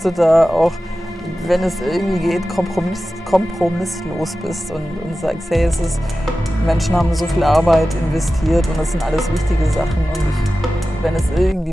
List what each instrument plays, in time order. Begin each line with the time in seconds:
Already playing: cello section A2 G3 F4
5.55 detuned saw bass D1, cello section D3 F3 E4, kick
5.73 closed hi-hat
5.84 closed hi-hat
6.10 closed hi-hat
6.28 snare
6.38 mid tom
6.46 detuned saw bass A1, closed hi-hat
6.75 mid tom
6.82 detuned saw bass D1, closed hi-hat
7.00 kick
7.19 closed hi-hat
7.29 detuned saw bass G1, closed hi-hat
7.48 mid tom
7.55 closed hi-hat
7.73 snare
7.91 closed hi-hat
8.02 mid tom
8.09 detuned saw bass F1
8.28 kick, closed hi-hat
8.46 detuned saw bass D1, cello section F4, kick
8.64 closed hi-hat
8.75 closed hi-hat
9.00 closed hi-hat
9.18 snare
9.29 mid tom
9.37 detuned saw bass A1, closed hi-hat
9.65 mid tom
9.73 detuned saw bass D1, closed hi-hat
9.91 kick
10.15 closed hi-hat
10.20 detuned saw bass G1, closed hi-hat
10.38 mid tom
10.46 closed hi-hat
10.64 snare
10.82 closed hi-hat
10.93 mid tom
11.18 detuned saw bass A1, kick, closed hi-hat
11.37 detuned saw bass F1, cello section A3 G4, kick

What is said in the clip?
du da auch, wenn es irgendwie geht, kompromiss, kompromisslos bist und, und sagst, hey, es ist, Menschen haben so viel Arbeit investiert und das sind alles wichtige Sachen und ich, wenn es irgendwie